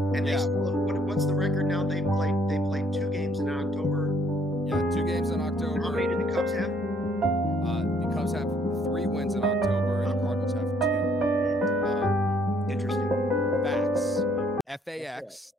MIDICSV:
0, 0, Header, 1, 2, 480
1, 0, Start_track
1, 0, Tempo, 823045
1, 665, Tempo, 894188
1, 1139, Time_signature, 3, 2, 24, 8
1, 2585, Tempo, 843882
1, 3065, Tempo, 835655
1, 4025, Tempo, 796813
1, 6425, Tempo, 837989
1, 8367, End_track
2, 0, Start_track
2, 0, Title_t, "Grand piano"
2, 0, Program_c, 0, 0
2, 0, Control_c, 0, 64, 127
2, 0, Note_on_c, 0, 43, 59
2, 0, Note_on_c, 0, 55, 43
2, 0, Note_on_c, 0, 62, 47
2, 0, Note_on_c, 0, 71, 52
2, 66, Note_on_c, 0, 59, 43
2, 87, Note_off_c, 0, 71, 0
2, 133, Note_off_c, 0, 62, 0
2, 186, Note_on_c, 0, 71, 50
2, 310, Note_off_c, 0, 55, 0
2, 310, Note_on_c, 0, 55, 42
2, 428, Note_on_c, 0, 62, 46
2, 429, Note_on_c, 0, 68, 42
2, 446, Note_off_c, 0, 59, 0
2, 498, Note_off_c, 0, 55, 0
2, 548, Note_on_c, 0, 59, 41
2, 569, Note_off_c, 0, 71, 0
2, 620, Note_off_c, 0, 62, 0
2, 669, Note_off_c, 0, 68, 0
2, 677, Note_on_c, 0, 71, 46
2, 678, Note_on_c, 0, 50, 40
2, 737, Note_off_c, 0, 59, 0
2, 795, Note_on_c, 0, 55, 39
2, 857, Note_off_c, 0, 50, 0
2, 912, Note_on_c, 0, 62, 39
2, 976, Note_off_c, 0, 55, 0
2, 1026, Note_on_c, 0, 59, 34
2, 1047, Note_off_c, 0, 71, 0
2, 1117, Note_off_c, 0, 43, 0
2, 1151, Control_c, 0, 64, 0
2, 1153, Note_on_c, 0, 43, 45
2, 1153, Note_on_c, 0, 71, 40
2, 1155, Note_on_c, 0, 74, 30
2, 1170, Note_on_c, 0, 79, 30
2, 1185, Note_on_c, 0, 83, 29
2, 1217, Note_off_c, 0, 59, 0
2, 1251, Control_c, 0, 64, 127
2, 1270, Note_on_c, 0, 55, 32
2, 1293, Note_off_c, 0, 62, 0
2, 1394, Note_on_c, 0, 62, 38
2, 1461, Note_off_c, 0, 55, 0
2, 1515, Note_on_c, 0, 59, 33
2, 1537, Note_off_c, 0, 71, 0
2, 1633, Note_on_c, 0, 71, 36
2, 1753, Note_on_c, 0, 55, 32
2, 1776, Note_off_c, 0, 62, 0
2, 1870, Note_on_c, 0, 62, 37
2, 1871, Note_on_c, 0, 68, 35
2, 1893, Note_off_c, 0, 59, 0
2, 1940, Note_off_c, 0, 55, 0
2, 1990, Note_on_c, 0, 59, 31
2, 2011, Note_off_c, 0, 71, 0
2, 2058, Note_off_c, 0, 62, 0
2, 2107, Note_off_c, 0, 68, 0
2, 2115, Note_on_c, 0, 50, 32
2, 2115, Note_on_c, 0, 71, 39
2, 2179, Note_off_c, 0, 59, 0
2, 2232, Note_on_c, 0, 55, 34
2, 2303, Note_off_c, 0, 50, 0
2, 2352, Note_on_c, 0, 62, 34
2, 2424, Note_off_c, 0, 55, 0
2, 2480, Note_on_c, 0, 59, 32
2, 2497, Note_off_c, 0, 71, 0
2, 2570, Note_off_c, 0, 43, 0
2, 2571, Note_off_c, 0, 74, 0
2, 2579, Note_off_c, 0, 79, 0
2, 2585, Note_on_c, 0, 68, 74
2, 2586, Note_off_c, 0, 83, 0
2, 2587, Note_off_c, 0, 62, 0
2, 2591, Note_off_c, 0, 59, 0
2, 2593, Control_c, 0, 64, 0
2, 2593, Note_on_c, 0, 41, 50
2, 2707, Control_c, 0, 64, 127
2, 2716, Note_on_c, 0, 56, 35
2, 2829, Note_on_c, 0, 58, 35
2, 2903, Note_off_c, 0, 56, 0
2, 2947, Note_off_c, 0, 58, 0
2, 2951, Note_on_c, 0, 56, 36
2, 3066, Note_on_c, 0, 58, 35
2, 3139, Note_off_c, 0, 56, 0
2, 3179, Note_on_c, 0, 56, 38
2, 3185, Note_off_c, 0, 58, 0
2, 3290, Note_on_c, 0, 70, 74
2, 3301, Note_on_c, 0, 60, 45
2, 3302, Note_off_c, 0, 68, 0
2, 3370, Note_off_c, 0, 56, 0
2, 3416, Note_on_c, 0, 56, 38
2, 3490, Note_off_c, 0, 60, 0
2, 3530, Note_on_c, 0, 72, 74
2, 3532, Note_off_c, 0, 70, 0
2, 3537, Note_on_c, 0, 60, 42
2, 3607, Note_off_c, 0, 56, 0
2, 3655, Note_on_c, 0, 56, 37
2, 3731, Note_off_c, 0, 60, 0
2, 3782, Note_on_c, 0, 55, 32
2, 3855, Note_off_c, 0, 56, 0
2, 3905, Note_off_c, 0, 55, 0
2, 3910, Note_on_c, 0, 56, 36
2, 4006, Note_off_c, 0, 41, 0
2, 4018, Note_on_c, 0, 77, 77
2, 4021, Note_off_c, 0, 72, 0
2, 4027, Note_on_c, 0, 41, 47
2, 4034, Control_c, 0, 64, 0
2, 4101, Note_off_c, 0, 56, 0
2, 4145, Control_c, 0, 64, 127
2, 4147, Note_on_c, 0, 51, 38
2, 4264, Note_on_c, 0, 53, 36
2, 4338, Note_off_c, 0, 51, 0
2, 4385, Note_off_c, 0, 53, 0
2, 4388, Note_on_c, 0, 56, 42
2, 4510, Note_on_c, 0, 58, 36
2, 4581, Note_off_c, 0, 56, 0
2, 4625, Note_on_c, 0, 56, 40
2, 4630, Note_off_c, 0, 58, 0
2, 4752, Note_on_c, 0, 60, 45
2, 4822, Note_off_c, 0, 56, 0
2, 4876, Note_on_c, 0, 56, 40
2, 4945, Note_off_c, 0, 60, 0
2, 4997, Note_on_c, 0, 60, 45
2, 5065, Note_off_c, 0, 56, 0
2, 5114, Note_on_c, 0, 56, 42
2, 5184, Note_off_c, 0, 60, 0
2, 5232, Note_on_c, 0, 55, 37
2, 5302, Note_off_c, 0, 56, 0
2, 5344, Note_off_c, 0, 77, 0
2, 5349, Note_off_c, 0, 55, 0
2, 5349, Note_on_c, 0, 75, 75
2, 5350, Note_on_c, 0, 56, 44
2, 5444, Note_off_c, 0, 41, 0
2, 5461, Note_on_c, 0, 74, 85
2, 5467, Note_off_c, 0, 75, 0
2, 5468, Note_off_c, 0, 56, 0
2, 5471, Note_on_c, 0, 43, 56
2, 5476, Control_c, 0, 64, 0
2, 5588, Control_c, 0, 64, 127
2, 5588, Note_on_c, 0, 59, 43
2, 5711, Note_on_c, 0, 60, 40
2, 5779, Note_off_c, 0, 59, 0
2, 5829, Note_off_c, 0, 60, 0
2, 5829, Note_on_c, 0, 59, 46
2, 5948, Note_on_c, 0, 60, 41
2, 6019, Note_off_c, 0, 59, 0
2, 6067, Note_off_c, 0, 60, 0
2, 6067, Note_on_c, 0, 59, 40
2, 6179, Note_on_c, 0, 75, 83
2, 6182, Note_off_c, 0, 74, 0
2, 6188, Note_on_c, 0, 62, 44
2, 6257, Note_off_c, 0, 59, 0
2, 6309, Note_on_c, 0, 59, 42
2, 6378, Note_off_c, 0, 62, 0
2, 6422, Note_off_c, 0, 75, 0
2, 6422, Note_on_c, 0, 74, 81
2, 6430, Note_on_c, 0, 62, 44
2, 6497, Note_off_c, 0, 59, 0
2, 6544, Note_on_c, 0, 59, 38
2, 6614, Note_off_c, 0, 62, 0
2, 6652, Note_on_c, 0, 71, 73
2, 6657, Note_off_c, 0, 74, 0
2, 6658, Note_on_c, 0, 56, 35
2, 6731, Note_off_c, 0, 59, 0
2, 6774, Note_off_c, 0, 71, 0
2, 6775, Note_on_c, 0, 68, 66
2, 6776, Note_on_c, 0, 59, 38
2, 6777, Note_off_c, 0, 56, 0
2, 6877, Note_off_c, 0, 43, 0
2, 6884, Note_on_c, 0, 67, 70
2, 6892, Note_on_c, 0, 43, 48
2, 6896, Note_off_c, 0, 68, 0
2, 6907, Control_c, 0, 64, 0
2, 6970, Note_off_c, 0, 59, 0
2, 7020, Control_c, 0, 64, 127
2, 7023, Note_on_c, 0, 55, 35
2, 7144, Note_on_c, 0, 56, 33
2, 7215, Note_off_c, 0, 55, 0
2, 7261, Note_on_c, 0, 59, 37
2, 7263, Note_off_c, 0, 56, 0
2, 7376, Note_off_c, 0, 67, 0
2, 7382, Note_on_c, 0, 68, 67
2, 7389, Note_on_c, 0, 60, 33
2, 7455, Note_off_c, 0, 59, 0
2, 7503, Note_off_c, 0, 68, 0
2, 7507, Note_off_c, 0, 60, 0
2, 7509, Note_on_c, 0, 59, 35
2, 7509, Note_on_c, 0, 72, 61
2, 7621, Note_on_c, 0, 71, 73
2, 7627, Note_off_c, 0, 72, 0
2, 7629, Note_on_c, 0, 62, 39
2, 7698, Note_off_c, 0, 59, 0
2, 7742, Note_off_c, 0, 71, 0
2, 7749, Note_on_c, 0, 59, 34
2, 7749, Note_on_c, 0, 72, 56
2, 7818, Note_off_c, 0, 62, 0
2, 7863, Note_on_c, 0, 74, 69
2, 7866, Note_off_c, 0, 72, 0
2, 7873, Note_on_c, 0, 62, 39
2, 7938, Note_off_c, 0, 59, 0
2, 7983, Note_off_c, 0, 74, 0
2, 7993, Note_on_c, 0, 59, 35
2, 7993, Note_on_c, 0, 72, 55
2, 8061, Note_off_c, 0, 62, 0
2, 8110, Note_off_c, 0, 72, 0
2, 8113, Note_on_c, 0, 71, 59
2, 8120, Note_on_c, 0, 56, 29
2, 8183, Note_off_c, 0, 59, 0
2, 8230, Note_off_c, 0, 71, 0
2, 8234, Note_off_c, 0, 56, 0
2, 8235, Note_on_c, 0, 68, 58
2, 8236, Note_on_c, 0, 59, 35
2, 8321, Note_off_c, 0, 43, 0
2, 8349, Note_on_c, 0, 67, 67
2, 8351, Note_off_c, 0, 68, 0
2, 8352, Note_off_c, 0, 59, 0
2, 8358, Control_c, 0, 64, 0
2, 8367, Note_off_c, 0, 67, 0
2, 8367, End_track
0, 0, End_of_file